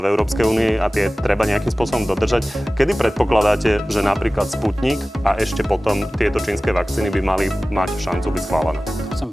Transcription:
0.19 0.49 C#2 loud
0.19 kick loud
0.32 0.39 C#4 medium
0.44 0.51 E5 medium
0.44 open hi-hat loud
0.56 0.64 C#2 medium
0.68 0.76 C#4 medium
0.68 kick loud
0.81 0.88 E5 medium
0.93 1.09 C#2 medium
0.93 open hi-hat medium
1.06 1.13 C#4 medium
1.18 1.34 C#2 medium
1.18 1.25 E5 medium
1.18 kick loud
1.43 1.73 G#1 medium
1.43 1.50 C#4 medium
1.43 open hi-hat loud
1.55 1.63 E5 medium
1.68 kick loud
1.80 2.10 G#1 medium
1.80 1.87 C#4 medium
1.92 2.00 E5 medium
1.92 open hi-hat medium
2.17 2.47 C#2 loud
2.17 2.25 C#4 medium
2.17 kick loud
2.30 2.37 E5 medium
2.42 open hi-hat loud
2.55 2.62 C#2 medium
2.55 2.62 C#4 medium
2.67 2.74 E5 medium
2.67 kick loud
2.92 3.08 C#2 medium
2.92 2.99 C#4 medium
2.92 open hi-hat medium
3.04 3.11 E5 medium
3.16 3.32 C#2 medium
3.16 kick loud
3.29 3.36 C#4 medium
3.41 3.71 G#1 medium
3.41 3.49 E5 medium
3.41 open hi-hat loud
3.66 3.73 C#4 medium
3.66 kick loud
3.79 4.08 G#1 medium
3.79 3.86 E5 medium
3.91 open hi-hat medium
4.03 4.11 C#4 medium
4.16 4.46 C#2 loud
4.16 4.23 E5 medium
4.16 kick loud
4.40 4.48 C#4 medium
4.40 open hi-hat loud
4.53 4.61 C#2 medium
4.53 4.60 E5 medium
4.65 kick loud
4.78 4.85 C#4 medium
4.90 5.06 C#2 medium
4.90 4.97 E5 medium
4.90 open hi-hat medium
5.15 5.31 C#2 medium
5.15 5.22 C#4 medium
5.15 kick loud
5.27 5.34 E5 medium
5.40 5.70 G#1 medium
5.40 open hi-hat loud
5.52 5.59 C#4 medium
5.64 5.72 E5 medium
5.64 kick loud
5.77 6.07 G#1 medium
5.89 5.97 C#4 medium
5.89 open hi-hat medium
6.02 6.09 E5 medium
6.14 6.44 C#2 loud
6.14 kick loud
6.27 6.34 C#4 medium
6.39 6.46 E5 medium
6.39 open hi-hat loud
6.51 6.59 C#2 medium
6.64 6.71 C#4 medium
6.64 kick loud
6.76 6.83 E5 medium
6.88 7.04 C#2 medium
6.88 open hi-hat medium
7.01 7.08 C#4 medium
7.13 7.29 C#2 medium
7.13 7.20 E5 medium
7.13 kick loud
7.38 7.68 G#1 medium
7.38 7.49 D#4 medium
7.38 open hi-hat loud
7.51 7.58 E5 medium
7.63 7.70 D#4 medium
7.63 kick loud
7.75 8.05 G#1 medium
7.75 7.82 C#4 medium
7.87 7.92 G#4 loud
7.87 open hi-hat medium
8.12 8.42 F#1 loud
8.12 8.84 A3 medium
8.12 8.20 C#4 medium
8.12 8.84 E4 medium
8.12 8.84 F#4 medium
8.12 kick loud
8.25 8.32 C#4 medium
8.37 8.44 E5 medium
8.37 open hi-hat loud
8.50 8.57 F#1 medium
8.50 8.57 C#4 medium
8.62 8.69 C#4 medium
8.62 kick loud
8.74 8.82 E5 medium
8.87 9.03 F#1 medium
8.87 9.24 A3 medium
8.87 8.94 C#4 medium
8.87 9.24 E4 medium
8.87 9.24 F#4 medium
8.87 open hi-hat medium
8.99 9.06 C#4 medium
9.11 9.24 F#1 medium
9.11 9.19 E5 medium
9.11 kick loud

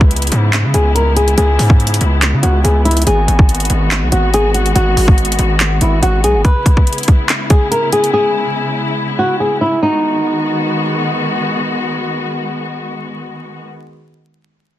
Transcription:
0.00 0.30 C#2 loud
0.00 3.03 C#3 medium
0.00 3.03 G#3 medium
0.00 9.79 B3 medium
0.00 3.03 E4 medium
0.00 0.49 B4 loud
0.00 kick medium
0.11 closed hi-hat medium
0.16 closed hi-hat medium
0.22 closed hi-hat medium
0.27 closed hi-hat medium
0.32 0.66 G#2 loud
0.32 closed hi-hat medium
0.53 clap loud
0.53 closed hi-hat medium
0.64 0.74 C#3 loud
0.74 1.35 C#2 loud
0.74 0.92 G#4 medium
0.74 closed hi-hat medium
0.95 1.13 A#4 medium
0.95 closed hi-hat medium
1.16 1.34 G#4 medium
1.16 closed hi-hat medium
1.28 closed hi-hat soft
1.37 1.58 C#2 loud
1.37 2.18 G#4 loud
1.37 closed hi-hat medium
1.59 1.99 G#2 loud
1.59 open hi-hat medium
1.70 kick medium
1.80 closed hi-hat soft
1.87 closed hi-hat medium
1.94 closed hi-hat medium
2.01 2.35 C#2 loud
2.01 closed hi-hat medium
2.22 clap loud
2.22 closed hi-hat medium
2.33 2.43 C#3 loud
2.43 2.63 C#2 loud
2.43 2.61 F#4 medium
2.43 closed hi-hat medium
2.64 3.05 C#2 loud
2.64 2.82 G#4 medium
2.64 closed hi-hat medium
2.85 3.03 E4 medium
2.85 closed hi-hat medium
2.91 closed hi-hat medium
2.97 closed hi-hat medium
3.02 closed hi-hat medium
3.07 3.27 G#1 loud
3.07 6.41 D#3 medium
3.07 6.41 G#3 medium
3.07 6.41 F#4 medium
3.07 3.87 G#4 loud
3.07 closed hi-hat medium
3.28 3.68 G#1 loud
3.28 closed hi-hat medium
3.39 kick medium
3.49 closed hi-hat medium
3.55 closed hi-hat medium
3.60 closed hi-hat medium
3.65 closed hi-hat medium
3.70 4.04 G#1 loud
3.70 closed hi-hat medium
3.91 clap loud
3.91 closed hi-hat medium
4.02 4.12 B1 loud
4.12 4.73 G#1 loud
4.12 4.30 F#4 medium
4.12 closed hi-hat medium
4.34 4.52 G#4 loud
4.34 closed hi-hat medium
4.54 4.72 F#4 medium
4.54 closed hi-hat medium
4.66 closed hi-hat soft
4.75 4.96 G#1 loud
4.75 5.56 F#4 loud
4.75 closed hi-hat medium
4.97 5.37 G#1 loud
4.97 open hi-hat medium
5.08 kick medium
5.18 closed hi-hat soft
5.25 closed hi-hat medium
5.32 closed hi-hat medium
5.39 5.80 G#1 loud
5.39 closed hi-hat medium
5.60 clap loud
5.60 closed hi-hat medium
5.81 6.02 G#1 loud
5.81 6.00 E4 medium
5.81 closed hi-hat medium
6.02 6.25 G#1 loud
6.02 6.21 F#4 medium
6.02 closed hi-hat medium
6.24 6.36 B1 loud
6.24 6.42 G#4 medium
6.24 closed hi-hat medium
6.35 6.44 G#1 loud
6.45 9.79 C#3 medium
6.45 9.79 G#3 medium
6.45 9.79 E4 medium
6.45 7.25 B4 loud
6.45 kick loud
6.45 closed hi-hat medium
6.66 kick loud
6.66 closed hi-hat medium
6.77 kick medium
6.87 closed hi-hat medium
6.93 closed hi-hat medium
6.98 closed hi-hat medium
7.03 closed hi-hat medium
7.08 kick loud
7.08 closed hi-hat medium
7.29 clap loud
7.29 closed hi-hat medium
7.50 7.68 G#4 medium
7.50 kick loud
7.50 closed hi-hat medium
7.71 7.89 A#4 loud
7.71 closed hi-hat medium
7.92 8.11 G#4 medium
7.92 closed hi-hat medium
8.04 closed hi-hat soft
8.13 8.94 G#4 loud
9.19 9.37 F#4 medium
9.40 9.58 G#4 medium
9.61 9.79 E4 medium
9.83 13.64 D#3 medium
9.83 13.64 G#3 medium
9.83 13.64 B3 medium
9.83 11.05 D#4 medium
9.83 13.64 F#4 medium

